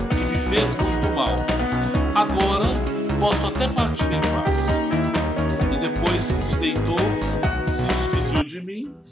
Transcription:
Already playing: string machine C#3 A#3, grand piano A#3
0.00 closed hi-hat
0.10 analog synth bass B1, string machine D#3 B3 F#4, grand piano B3, synth arpeggio sound D#4, kick, closed hi-hat, crash
0.35 synth arpeggio sound D#4, kick, closed hi-hat
0.46 analog synth bass B1, closed hi-hat
0.56 analog synth bass B1, grand piano C#4, synth arpeggio sound E4, snare, clap, closed hi-hat
0.79 analog synth bass A#1, grand piano D#4, synth arpeggio sound F#4, kick, open hi-hat
0.92 synth arpeggio sound G#4, closed hi-hat
1.03 synth arpeggio sound C#4, kick, closed hi-hat
1.26 analog synth bass B1, synth arpeggio sound D#4, closed hi-hat
1.38 closed hi-hat
1.48 analog synth bass B1, grand piano D#4, synth arpeggio sound D#4, snare, clap, closed hi-hat
1.59 grand piano B3
1.72 analog synth bass B1, synth arpeggio sound C#4, closed hi-hat
1.84 closed hi-hat
1.94 analog synth bass C#2, string machine C#3 G#3 E4, grand piano C#4, synth arpeggio sound D#4, kick, closed hi-hat
2.18 synth arpeggio sound D#4, closed hi-hat
2.29 analog synth bass C#2, closed hi-hat
2.39 analog synth bass C#2, grand piano G#3, synth arpeggio sound E4, snare, clap, closed hi-hat
2.64 analog synth bass B1, synth arpeggio sound F#4, kick, open hi-hat
2.75 synth arpeggio sound G#4, closed hi-hat
2.86 synth arpeggio sound C#4, closed hi-hat
3.09 analog synth bass C#2, synth arpeggio sound D#4, closed hi-hat
3.21 closed hi-hat
3.32 analog synth bass C#2, synth arpeggio sound D#4, snare, clap, closed hi-hat
3.55 analog synth bass C#2, synth arpeggio sound C#4, closed hi-hat
3.67 closed hi-hat
3.78 analog synth bass D#2, string machine D#3 A#3 G4, synth arpeggio sound D#4, kick, closed hi-hat
3.99 synth arpeggio sound C#4, grand piano D#4, kick, closed hi-hat
4.12 analog synth bass D#2, closed hi-hat
4.22 analog synth bass D#2, grand piano D#4, synth arpeggio sound D#4, snare, clap, closed hi-hat
4.45 analog synth bass C#2, grand piano G4, synth arpeggio sound G4, kick, open hi-hat
4.58 synth arpeggio sound G#4, closed hi-hat
4.68 synth arpeggio sound C#4, grand piano D#4, kick, closed hi-hat
4.91 analog synth bass D#2, synth arpeggio sound D#4, grand piano E4, closed hi-hat
5.04 closed hi-hat
5.14 analog synth bass D#2, grand piano D#4, synth arpeggio sound D#4, snare, clap, closed hi-hat
5.36 analog synth bass D#2, grand piano C#4, synth arpeggio sound C#4, closed hi-hat
5.50 closed hi-hat
5.59 analog synth bass G#1, grand piano B3, string machine B3 G#4, synth arpeggio sound D#4, kick, closed hi-hat
5.84 synth arpeggio sound D#4, closed hi-hat
5.96 analog synth bass G#1, closed hi-hat
6.07 analog synth bass G#1, synth arpeggio sound E4, snare, clap, closed hi-hat
6.30 analog synth bass F#1, synth arpeggio sound F#4, kick, closed hi-hat
6.41 synth arpeggio sound G#4, closed hi-hat
6.53 synth arpeggio sound C#4, kick, closed hi-hat
6.76 analog synth bass G#1, synth arpeggio sound D#4, closed hi-hat
6.87 closed hi-hat
6.97 analog synth bass G#1, grand piano D#4, synth arpeggio sound D#4, snare, clap, closed hi-hat
7.21 analog synth bass G#1, synth arpeggio sound C#4, open hi-hat
7.33 closed hi-hat
7.43 analog synth bass B1, synth arpeggio sound D#4, grand piano F#4, kick, closed hi-hat
7.67 synth arpeggio sound D#4, kick, closed hi-hat
7.79 analog synth bass B1, closed hi-hat
7.89 analog synth bass B1, synth arpeggio sound E4, grand piano F#4, snare, clap, closed hi-hat
8.13 analog synth bass A#1, synth arpeggio sound F#4, kick, open hi-hat
8.25 synth arpeggio sound G#4, closed hi-hat
8.35 synth arpeggio sound C#4, grand piano D#4, kick, closed hi-hat

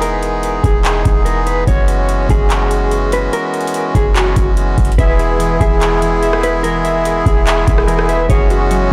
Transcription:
Already playing: 808-style bass E1, accordion E3 G#3 B3 D#4 G#4
0.01 clean electric guitar A#4, closed hi-hat
0.23 closed hi-hat
0.43 closed hi-hat
0.63 808-style bass E1, clean electric guitar G#4, kick, closed hi-hat
0.85 clap, closed hi-hat
1.05 808-style bass E1, kick, closed hi-hat
1.25 clean electric guitar A#4, closed hi-hat
1.47 clean electric guitar B4, closed hi-hat
1.67 808-style bass F#1, accordion G#3 C#4 F#4, clean electric guitar C#5, kick, closed hi-hat
1.88 closed hi-hat
2.09 closed hi-hat
2.29 808-style bass F#1, clean electric guitar G#4, kick, closed hi-hat
2.50 clap, closed hi-hat
2.71 closed hi-hat
2.91 closed hi-hat
3.12 clean electric guitar B4, closed hi-hat
3.33 clean electric guitar A#4, closed hi-hat
3.54 closed hi-hat
3.61 closed hi-hat
3.67 closed hi-hat
3.74 closed hi-hat
3.95 808-style bass F#1, clean electric guitar G#4, kick, closed hi-hat
4.15 clean electric guitar F#4, clap, closed hi-hat
4.36 808-style bass F#1, kick, closed hi-hat
4.57 closed hi-hat
4.78 808-style bass F#1, kick, closed hi-hat
4.85 closed hi-hat
4.92 closed hi-hat
4.98 808-style bass E1, accordion E3 G#3 B3 E4 G#4, clean electric guitar B4, synth keys E5, kick, closed hi-hat
5.19 synth keys G#4, closed hi-hat
5.39 synth keys E3, closed hi-hat
5.61 808-style bass E1, clean electric guitar G#4, synth keys E5, kick, closed hi-hat
5.81 synth keys G#4, clap, closed hi-hat
6.02 synth keys E3, closed hi-hat
6.23 synth keys E5, closed hi-hat
6.33 cross-stick
6.43 clean electric guitar B4, closed hi-hat
6.63 synth keys E3, clean electric guitar A#4, closed hi-hat
6.84 synth keys E5, closed hi-hat
7.05 synth keys G#4, closed hi-hat
7.25 808-style bass E1, clean electric guitar G#4, kick, closed hi-hat
7.46 synth keys E5, clap, closed hi-hat
7.68 808-style bass E1, synth keys G#4, kick, closed hi-hat
7.78 cross-stick
7.88 synth keys E3, clean electric guitar A#4, closed hi-hat
7.99 cross-stick
8.09 clean electric guitar B4, synth keys E5, closed hi-hat
8.30 808-style bass F#1, accordion C#4 F#4, synth keys G#4, clean electric guitar C#5, kick, closed hi-hat
8.50 synth keys F#4, closed hi-hat
8.71 synth keys F#3, closed hi-hat

